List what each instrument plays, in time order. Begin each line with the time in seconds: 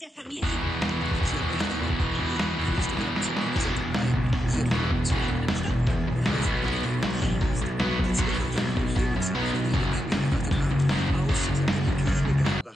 0.42 overdriven electric guitar E2 B2 E3, kick, floor tom
0.62 overdriven electric guitar E2 B2 E3, floor tom
0.82 overdriven electric guitar E2 B2 E3, snare, floor tom
1.02 overdriven electric guitar E2 B2 E3, floor tom
1.11 kick
1.21 overdriven electric guitar E2 B2 E3, kick, floor tom
1.41 overdriven electric guitar E2 B2 E3, floor tom
1.60 overdriven electric guitar E2 B2 E3, snare, floor tom
1.80 overdriven electric guitar E2 B2 E3, floor tom
1.90 kick
1.99 overdriven electric guitar E2 B2 E3, kick, floor tom
2.19 overdriven electric guitar E2 B2 E3, floor tom
2.37 overdriven electric guitar E2 B2 E3, snare, floor tom
2.58 overdriven electric guitar E2 B2 E3, floor tom
2.68 kick
2.78 overdriven electric guitar E2 B2 E3, kick, snare
2.97 overdriven electric guitar E2 B2 E3, snare
3.16 overdriven electric guitar E2 B2 E3, snare
3.36 overdriven electric guitar E2 B2 E3, snare
3.56 picked electric bass E1, overdriven electric guitar E2 B2 E3, kick, open hi-hat, crash
3.75 picked electric bass E1, overdriven electric guitar E2 B2
3.94 picked electric bass E1, overdriven electric guitar E2 B2, snare, open hi-hat
4.14 picked electric bass C#2, overdriven electric guitar E2 B2, kick
4.33 picked electric bass E1, overdriven electric guitar E2 B2, kick, open hi-hat
4.53 picked electric bass E1, overdriven electric guitar E2 B2
4.71 picked electric bass E1, overdriven electric guitar E2 B2 E3, snare, open hi-hat
4.91 overdriven electric guitar E2 B2, kick
5.10 picked electric bass E1, overdriven electric guitar E2 B2 E3, kick, open hi-hat
5.31 overdriven electric guitar E2 B2
5.48 picked electric bass E1, overdriven electric guitar E2 B2, snare, open hi-hat
5.68 picked electric bass E1, overdriven electric guitar E2 B2, kick
5.87 picked electric bass E2, overdriven electric guitar E2 B2, kick, open hi-hat
6.07 picked electric bass B1, overdriven electric guitar E2 B2
6.26 picked electric bass C#2, overdriven electric guitar E2 B2 E3, snare, open hi-hat
6.45 picked electric bass B1, overdriven electric guitar B2 F#3 B3, kick
6.64 picked electric bass B1, overdriven electric guitar B2 F#3 B3, open hi-hat
6.84 picked electric bass B1, overdriven electric guitar B2 F#3
7.03 picked electric bass B1, overdriven electric guitar B2 F#3, snare, open hi-hat
7.22 picked electric bass A1, overdriven electric guitar B2 F#3, kick
7.41 picked electric bass B1, overdriven electric guitar B2 F#3, kick, open hi-hat
7.61 picked electric bass B1, overdriven electric guitar B2 F#3
7.79 picked electric bass B1, overdriven electric guitar B2 F#3 B3, snare, open hi-hat
7.99 overdriven electric guitar B2 F#3, kick
8.18 picked electric bass B1, overdriven electric guitar B2 F#3 B3, kick, open hi-hat
8.38 overdriven electric guitar B2 F#3
8.56 picked electric bass B1, overdriven electric guitar B2 F#3, snare, open hi-hat
8.76 picked electric bass B1, overdriven electric guitar B2 F#3, kick
8.95 overdriven electric guitar B2 F#3, picked electric bass B2, kick, open hi-hat
9.15 picked electric bass F#2, overdriven electric guitar B2 F#3
9.34 picked electric bass B1, overdriven electric guitar B2 F#3 B3, open hi-hat
9.53 picked electric bass B1, overdriven electric guitar B2 F#3
9.73 picked electric bass F#1, overdriven electric guitar F#2 C#3 F#3, kick, open hi-hat
9.94 picked electric bass F#1, overdriven electric guitar F#2 C#3
10.12 picked electric bass F#1, overdriven electric guitar F#2 C#3, snare, open hi-hat
10.32 picked electric bass E1, overdriven electric guitar F#2 C#3, kick
10.51 picked electric bass F#1, overdriven electric guitar F#2 C#3, kick, open hi-hat
10.71 picked electric bass F#1, overdriven electric guitar F#2 C#3
10.89 picked electric bass F#1, overdriven electric guitar F#2 C#3 F#3, snare, open hi-hat
11.08 overdriven electric guitar F#2 C#3, kick
11.29 picked electric bass F#1, overdriven electric guitar F#2 C#3 F#3, kick, open hi-hat
11.48 overdriven electric guitar F#2 C#3
11.68 picked electric bass F#1, overdriven electric guitar F#2 C#3, snare, open hi-hat
11.87 picked electric bass F#1, overdriven electric guitar F#2 C#3, kick
12.06 overdriven electric guitar F#2 C#3, picked electric bass F#2, kick, open hi-hat
12.25 picked electric bass C#2, overdriven electric guitar F#2 C#3
12.45 picked electric bass F#1, overdriven electric guitar F#2 C#3 F#3, snare, open hi-hat